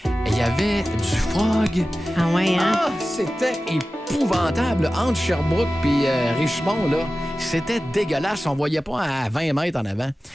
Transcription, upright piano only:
X:1
M:4/4
L:1/16
Q:1/4=112
K:Em
V:1 name="Upright piano"
F2 F2 D2 E2 D E2 E2 D2 E | E2 E2 D2 E2 D E2 E2 D2 E | [E,G,B,E]16- | [E,G,B,E]16 |]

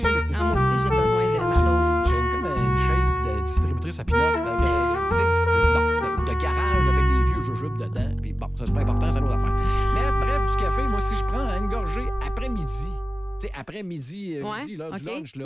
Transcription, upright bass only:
X:1
M:4/4
L:1/8
Q:"Swing" 1/4=108
K:Dphr
V:1 name="Upright bass" clef=bass
E,,2 C,,2 B,,,2 E,,2 | D,,2 C,,2 D,,2 =E,,2 | E,,2 D,,2 F,,2 E,,2 | D,,2 C,,2 A,,,2 ^F,,,2 |
G,,,8- | G,,,8 |]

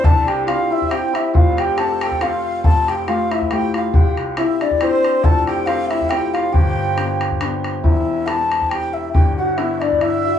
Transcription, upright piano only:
X:1
M:3/4
L:1/8
Q:"Swing" 1/4=138
K:Flyd
V:1 name="Upright piano"
C,,2 [CEG]2 [CEG]2 | [F,,,F,,]2 [CFA]2 [CFA]2 | [F,,,F,,]2 [A,FG]2 [A,FG]2 | C,,2 [CEG]2 [CEG]2 |
[F,,,F,,]2 [CFA]2 [CFA]2 | [G,,,G,,]2 [B,DG]2 [B,DG]2 | [K:Em] [E,,,E,,]2 [B,EG]2 z2 | [G,,,G,,]2 [B,DG]2 z2 |]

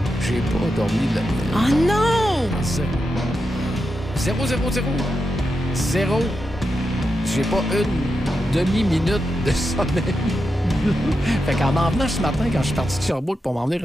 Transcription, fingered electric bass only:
X:1
M:4/4
L:1/8
Q:1/4=73
K:Bm
V:1 name="Fingered electric bass" clef=bass
B,,,, A,,,2 B,,,, F,,, B,,,, ^E,,, =E,,, | B,,,, B,,,, D,,, F,,,2 ^E,,, D,,, B,,,, | B,,,, A,,,2 B,,,, F,,, B,,,, ^E,,, =E,,, | B,,,, B,,,, D,,, F,,,2 ^E,,, D,,, B,,,, |]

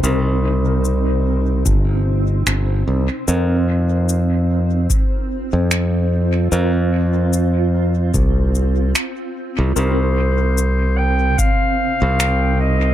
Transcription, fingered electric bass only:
X:1
M:4/4
L:1/16
Q:"Swing 16ths" 1/4=74
K:Cm
V:1 name="Fingered electric bass" clef=bass
C,,8 G,,,4 G,,,2 C,, z | F,,8 z3 F,,4- F,, | F,,8 C,,4 z3 C,, | C,,8 z3 C,,4- C,, |]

